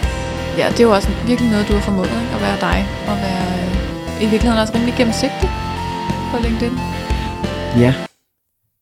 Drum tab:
CC |x---------------|----------------|----------------|
HH |--o-o-o-o-o-o-o-|o-o-o-o-o-o-o-o-|o-o-o-o-o-o-o-o-|
SD |---oo-o-----o---|---oo-------o---|----o-o-----o---|
BD |o-----o---o-----|o-----o---o-----|o-----o---o-----|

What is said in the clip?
Ja, det er jo også virkelig noget, du har formået, ikke? At være dig, og være øh, i virkeligheden også rimelig gennemsigtig på LinkedIn. Ja.